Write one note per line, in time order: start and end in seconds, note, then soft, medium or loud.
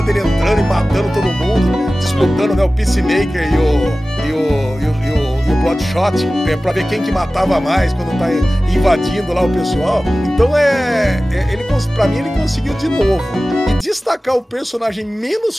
0.00 0.14 A1 loud
0.00 0.54 A2 medium
0.00 0.39 C#4 medium
0.00 0.27 C#6 loud
0.09 0.54 A4 medium
0.24 0.52 F#1 medium
0.24 0.55 E3 medium
0.24 0.55 A3 medium
0.24 0.56 C#4 loud
0.24 0.56 E4 medium
0.24 0.56 E4 loud
0.24 0.44 B5 loud
0.42 0.87 B4 medium
0.42 0.60 G#5 loud
0.57 0.85 G#1 medium
0.57 1.20 E2 loud
0.57 1.04 E4 medium
0.57 0.76 A5 loud
0.75 1.07 C#4 medium
0.75 0.93 C#5 medium
0.90 1.18 A1 loud
0.90 1.21 E3 medium
0.90 1.21 A3 medium
0.90 1.22 C#4 loud
0.90 1.22 E4 loud
0.90 1.23 A4 medium
0.90 1.08 E5 medium
1.08 1.22 C#4 medium
1.08 1.27 A5 loud
1.22 1.67 B1 loud
1.22 1.85 B2 medium
1.22 1.69 B3 medium
1.22 1.44 B5 loud
1.41 1.54 F#4 medium
1.41 1.58 F#5 loud
1.54 1.72 F#3 medium
1.54 1.72 B3 loud
1.54 1.72 D4 loud
1.54 1.87 F#4 medium
1.54 1.72 F#4 medium
1.54 1.69 D5 medium
1.67 1.80 B4 medium
1.73 1.88 D4 medium
1.73 1.87 F#4 medium
1.73 2.18 B4 medium
1.79 1.89 C#5 medium
1.87 2.32 F#1 medium
1.87 2.51 F#2 medium
1.87 2.19 F#4 medium
1.87 2.35 D5 loud
2.06 2.37 B3 medium
2.20 2.37 F#3 medium
2.20 2.38 B3 medium
2.20 2.38 D4 loud
2.20 2.53 F#4 medium
2.20 2.38 F#4 loud
2.38 2.53 B3 medium
2.38 2.54 D4 medium
2.38 2.53 F#4 medium
2.53 2.98 B1 medium
2.53 3.16 B2 medium
2.86 3.03 F#3 medium
2.86 3.03 B3 medium
2.86 3.04 D4 medium
2.86 3.03 F#4 medium
3.03 3.19 D4 medium
3.03 3.18 F#4 medium
3.03 3.20 G#4 medium
3.18 3.46 C#2 medium
3.18 3.81 F#2 medium
3.18 3.36 F#4 medium
3.37 3.53 G#4 medium
3.51 3.79 B1 medium
3.51 3.68 F#3 medium
3.51 3.68 B3 medium
3.51 3.69 D4 loud
3.51 3.67 F#4 loud
3.51 3.72 A4 medium
3.68 3.84 D4 medium
3.68 3.83 F#4 medium
3.68 3.87 B4 medium
3.83 4.28 A1 medium
3.83 4.46 A2 medium
3.83 4.03 C#5 medium
4.04 4.20 D5 loud
4.17 4.34 E3 medium
4.17 4.34 A3 loud
4.17 4.34 C#4 loud
4.17 4.34 E4 medium
4.17 4.36 E5 medium
4.35 4.50 C#4 soft
4.35 4.49 E4 medium
4.35 4.80 E5 medium
4.49 4.77 G#1 medium
4.49 4.81 G#2 medium
4.82 5.10 A1 medium
4.82 5.14 A2 medium
5.02 5.18 E5 medium
5.15 5.60 B1 loud
5.15 5.78 B2 medium
5.15 5.34 D5 medium
5.35 5.51 E5 medium
5.47 5.64 F#3 medium
5.47 5.65 B3 medium
5.47 5.65 D4 medium
5.47 5.64 F#4 medium
5.47 5.68 G#5 loud
5.65 5.80 D4 medium
5.65 5.80 F#4 medium
5.65 5.83 E5 medium
5.80 6.25 F#1 medium
5.80 6.43 F#2 medium
5.80 5.98 D5 medium
6.00 6.16 F#4 medium
6.12 6.30 F#3 medium
6.12 6.30 B3 loud
6.12 6.30 D4 loud
6.12 6.29 F#4 loud
6.12 6.30 B4 medium
6.30 6.46 D4 medium
6.30 6.45 F#4 medium
6.30 6.49 D5 loud
6.46 6.90 A1 medium
6.46 7.08 A2 medium
6.46 6.63 C#5 medium
6.64 6.81 D5 medium
6.78 6.95 E3 medium
6.78 6.95 A3 medium
6.78 6.96 C#4 loud
6.78 6.95 E4 loud
6.78 6.97 F#5 medium
6.97 7.12 C#4 soft
6.97 7.11 E4 medium
6.97 7.14 D5 medium
7.11 7.56 E1 medium
7.11 7.74 E2 medium
7.11 7.32 C#5 medium
7.30 7.46 B4 medium
7.44 7.61 E3 medium
7.44 7.62 A3 medium
7.44 7.62 C#4 medium
7.44 7.62 E4 loud
7.44 7.64 A4 medium
7.62 7.77 C#4 soft
7.62 7.77 E4 medium
7.62 7.79 G#4 medium
7.77 8.22 B1 loud
7.77 8.39 B2 medium
7.77 7.95 F#4 medium
7.96 8.11 G#4 medium
8.09 8.26 F#3 medium
8.09 8.27 B3 loud
8.09 8.27 D4 medium
8.09 8.26 F#4 medium
8.09 8.27 B4 medium
8.28 8.43 D4 medium
8.28 8.42 F#4 medium
8.28 8.45 C#5 medium
8.42 8.86 F#1 medium
8.42 9.05 F#2 medium
8.42 8.60 D5 medium
8.62 8.78 F#4 medium
8.74 9.06 F#3 medium
8.74 9.06 B3 medium
8.74 9.06 D4 loud
8.74 9.06 F#4 loud
8.74 8.92 B4 medium
8.93 9.23 D5 medium
9.07 9.52 B1 medium
9.07 9.70 B2 medium
9.40 9.71 F#3 medium
9.40 9.71 B3 medium
9.40 9.72 D4 medium
9.40 9.72 F#4 medium
9.72 10.00 C#2 medium
9.72 10.35 F#2 medium
9.72 9.93 B4 medium
9.91 10.08 A4 medium
10.05 10.33 D2 medium
10.05 10.22 F#3 medium
10.05 10.23 B3 medium
10.05 10.23 D4 medium
10.05 10.21 F#4 loud
10.05 10.26 G#4 medium
10.22 10.38 D4 soft
10.22 10.37 F#4 medium
10.22 10.41 F#4 loud
10.38 10.83 E2 loud
10.38 11.01 E2 medium
10.38 10.55 G#4 medium
10.56 10.73 A4 medium
10.71 10.88 E3 medium
10.71 10.88 G#3 loud
10.71 10.88 B3 medium
10.71 10.88 E4 medium
10.71 10.89 B4 medium
10.89 11.04 B3 medium
10.89 11.04 E4 medium
10.89 11.05 C5 medium
11.04 11.48 B1 medium
11.04 11.35 F#2 medium
11.04 11.20 B4 medium
11.21 11.39 E4 medium
11.37 11.68 G#2 medium
11.37 11.54 G#4 medium
11.54 11.71 B4 medium
11.69 12.14 A1 loud
11.69 12.32 A2 medium
11.69 11.87 C#5 medium
11.88 12.05 D5 medium
12.02 12.34 E3 medium
12.02 12.34 A3 medium
12.02 12.34 C#4 medium
12.02 12.34 E4 medium
12.02 12.20 E5 medium
12.20 12.38 F5 medium
12.35 12.63 G#1 medium
12.35 12.98 E2 medium
12.35 12.53 E5 medium
12.54 12.70 A4 medium
12.68 12.96 A1 medium
12.68 12.85 E3 medium
12.68 12.85 A3 medium
12.68 12.86 C#4 loud
12.68 12.85 E4 medium
12.68 12.86 C#5 medium
12.86 13.01 C#4 medium
12.86 13.00 E4 medium
12.86 13.02 E5 loud
13.01 13.46 B1 medium
13.01 13.63 B2 medium
13.01 13.33 B3 medium
13.01 13.18 D5 medium
13.19 13.66 B4 medium
13.19 13.36 C#5 medium
13.33 13.50 F#3 medium
13.33 13.80 B3 medium
13.33 13.51 B3 loud
13.33 13.51 D4 medium
13.33 13.51 F#4 loud
13.33 13.51 D5 medium
13.52 13.67 D4 soft
13.52 13.80 F#4 medium
13.52 13.66 F#4 medium
13.52 13.70 E5 loud
13.66 13.80 F#1 medium
13.66 13.80 F#2 medium
13.66 13.80 B4 medium
13.66 13.80 D5 medium